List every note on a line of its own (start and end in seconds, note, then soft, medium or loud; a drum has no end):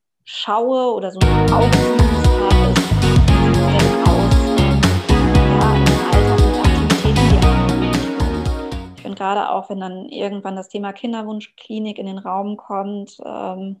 1.21 1.42 G#1 medium
1.21 1.59 B3 medium
1.21 1.45 B3 medium
1.21 1.60 D#4 medium
1.21 1.60 F#4 medium
1.21 1.46 F#4 medium
1.21 1.60 A#4 loud
1.21 1.46 A#4 loud
1.21 kick medium
1.21 closed hi-hat medium
1.21 tambourine soft
1.47 1.78 G#1 medium
1.47 muted clean electric guitar stroke soft
1.47 closed hi-hat medium
1.47 tambourine soft
1.60 1.72 B3 medium
1.60 1.72 F#4 medium
1.60 1.71 A#4 medium
1.60 tambourine soft
1.72 2.48 B3 medium
1.72 2.48 D#4 medium
1.72 2.48 F#4 medium
1.72 2.49 B4 medium
1.72 muted clean electric guitar stroke soft
1.72 snare loud
1.72 clap medium
1.72 closed hi-hat medium
1.72 tambourine loud
1.87 muted clean electric guitar stroke soft
1.99 2.19 D#2 medium
1.99 kick medium
1.99 closed hi-hat medium
1.99 tambourine medium
2.13 muted clean electric guitar stroke soft
2.13 tambourine soft
2.24 muted clean electric guitar stroke soft
2.24 kick loud
2.24 closed hi-hat medium
2.24 tambourine medium
2.38 muted clean electric guitar stroke soft
2.50 2.71 B1 medium
2.50 2.66 B3 medium
2.50 2.64 F#4 medium
2.50 2.64 B4 medium
2.50 kick medium
2.50 closed hi-hat medium
2.50 tambourine medium
2.63 muted clean electric guitar stroke soft
2.63 tambourine soft
2.76 muted clean electric guitar stroke soft
2.76 snare loud
2.76 clap medium
2.76 closed hi-hat loud
2.76 tambourine medium
2.90 3.00 G#1 medium
2.90 muted clean electric guitar stroke soft
3.02 3.13 F#1 medium
3.02 3.17 B3 medium
3.02 3.15 F#4 medium
3.02 3.14 A#4 medium
3.02 open hi-hat medium
3.02 tambourine soft
3.16 3.26 F1 medium
3.16 muted clean electric guitar stroke soft
3.16 kick medium
3.28 3.49 F#1 loud
3.28 3.66 A#3 medium
3.28 3.52 C#4 medium
3.28 3.67 C#4 medium
3.28 3.67 F4 medium
3.28 3.53 F4 medium
3.28 3.67 G#4 loud
3.28 3.53 A#4 medium
3.28 kick loud
3.28 closed hi-hat medium
3.28 tambourine soft
3.54 3.85 F#1 loud
3.54 muted clean electric guitar stroke soft
3.54 closed hi-hat medium
3.54 tambourine soft
3.68 3.79 C#4 medium
3.68 3.79 F4 soft
3.68 3.78 A#4 medium
3.79 4.55 A#3 medium
3.79 4.55 C#4 medium
3.79 4.56 F4 medium
3.79 4.56 G#4 loud
3.79 muted clean electric guitar stroke soft
3.79 snare loud
3.79 clap medium
3.79 closed hi-hat medium
3.79 tambourine medium
3.94 muted clean electric guitar stroke soft
4.06 4.26 A#1 medium
4.06 kick medium
4.06 closed hi-hat medium
4.06 tambourine medium
4.19 muted clean electric guitar stroke medium
4.19 tambourine soft
4.31 muted clean electric guitar stroke soft
4.31 kick loud
4.31 closed hi-hat medium
4.31 tambourine medium
4.45 muted clean electric guitar stroke soft
4.45 tambourine soft
4.57 4.78 C#2 medium
4.57 4.72 C#4 medium
4.57 4.71 F4 medium
4.57 4.70 C#5 medium
4.57 closed hi-hat medium
4.57 tambourine medium
4.71 muted clean electric guitar stroke medium
4.71 tambourine soft
4.83 4.95 F#2 medium
4.83 muted clean electric guitar stroke soft
4.83 snare loud
4.83 clap medium
4.83 closed hi-hat loud
4.83 tambourine loud
4.96 muted clean electric guitar stroke soft
5.09 5.20 C#2 loud
5.09 5.72 B3 loud
5.09 5.24 C#4 medium
5.09 5.72 D#4 medium
5.09 5.22 F#4 medium
5.09 5.72 F#4 medium
5.09 5.72 G#4 loud
5.09 5.21 B4 medium
5.09 kick medium
5.09 open hi-hat medium
5.09 tambourine medium
5.23 5.33 B1 medium
5.23 muted clean electric guitar stroke soft
5.34 5.56 C#2 loud
5.34 5.59 C#4 medium
5.34 5.59 F#4 medium
5.34 5.59 B4 medium
5.34 kick loud
5.34 closed hi-hat medium
5.34 tambourine medium
5.61 5.93 C#2 loud
5.61 muted clean electric guitar stroke soft
5.61 closed hi-hat medium
5.61 tambourine soft
5.74 5.85 C#4 soft
5.74 5.86 F#4 medium
5.74 5.85 B4 medium
5.86 6.62 B3 medium
5.86 6.62 D#4 medium
5.86 6.63 F#4 medium
5.86 6.63 G#4 medium
5.86 muted clean electric guitar stroke soft
5.86 snare loud
5.86 clap medium
5.86 closed hi-hat medium
5.86 tambourine loud
6.01 muted clean electric guitar stroke soft
6.13 6.33 G#2 medium
6.13 kick medium
6.13 closed hi-hat medium
6.13 tambourine medium
6.26 muted clean electric guitar stroke medium
6.26 tambourine soft
6.38 muted clean electric guitar stroke soft
6.38 kick loud
6.38 closed hi-hat medium
6.38 tambourine medium
6.52 muted clean electric guitar stroke soft
6.52 tambourine soft
6.64 6.85 D#2 medium
6.64 6.79 C#4 medium
6.64 6.77 F#4 medium
6.64 6.77 C#5 medium
6.64 kick medium
6.64 closed hi-hat medium
6.64 tambourine soft
6.77 muted clean electric guitar stroke soft
6.77 tambourine soft
6.90 muted clean electric guitar stroke soft
6.90 snare loud
6.90 clap medium
6.90 closed hi-hat loud
6.90 tambourine loud
7.04 7.14 C#2 medium
7.04 muted clean electric guitar stroke soft
7.16 7.27 G#1 medium
7.16 7.31 C#4 medium
7.16 7.30 F#4 medium
7.16 7.29 B4 loud
7.16 open hi-hat medium
7.16 tambourine medium
7.30 7.40 A#1 medium
7.30 muted clean electric guitar stroke soft
7.30 kick medium
7.42 7.63 B1 medium
7.42 7.81 C#4 medium
7.42 7.81 D#4 medium
7.42 7.66 F#4 medium
7.42 7.81 F#4 medium
7.42 7.66 A#4 medium
7.42 7.81 A#4 medium
7.42 7.67 D#5 medium
7.42 kick loud
7.42 closed hi-hat medium
7.42 tambourine medium
7.68 7.99 B1 loud
7.68 muted clean electric guitar stroke soft
7.68 closed hi-hat medium
7.68 tambourine soft
7.82 7.93 F#4 soft
7.82 7.93 A#4 medium
7.82 7.92 D#5 medium
7.93 8.69 C#4 medium
7.93 8.69 D#4 medium
7.93 8.69 F#4 medium
7.93 8.01 G#4 medium
7.93 muted clean electric guitar stroke soft
7.93 snare loud
7.93 clap medium
7.93 closed hi-hat medium
7.93 tambourine loud
8.00 8.73 A#4 medium
8.07 muted clean electric guitar stroke soft
8.20 8.40 D#2 medium
8.20 kick medium
8.20 closed hi-hat medium
8.20 tambourine medium
8.34 muted clean electric guitar stroke soft
8.34 tambourine soft
8.46 muted clean electric guitar stroke soft
8.46 kick loud
8.46 closed hi-hat medium
8.46 tambourine medium
8.59 muted clean electric guitar stroke soft
8.71 8.92 F#2 medium
8.71 8.87 F#4 medium
8.71 8.85 A#4 medium
8.71 8.85 F5 loud
8.71 kick medium
8.71 closed hi-hat medium
8.71 tambourine soft
8.84 muted clean electric guitar stroke soft
8.84 tambourine soft
8.97 9.08 B2 loud
8.97 muted clean electric guitar stroke soft
8.97 snare medium
8.97 closed hi-hat loud
8.97 tambourine medium
9.11 9.21 G#2 medium
9.11 muted clean electric guitar stroke soft
9.11 snare medium
9.23 9.38 F#4 medium
9.23 9.36 A#4 medium
9.23 9.35 D#5 medium
9.23 snare medium
9.23 open hi-hat medium
9.23 tambourine medium
9.37 9.47 A#1 medium
9.37 muted clean electric guitar stroke soft
9.37 snare medium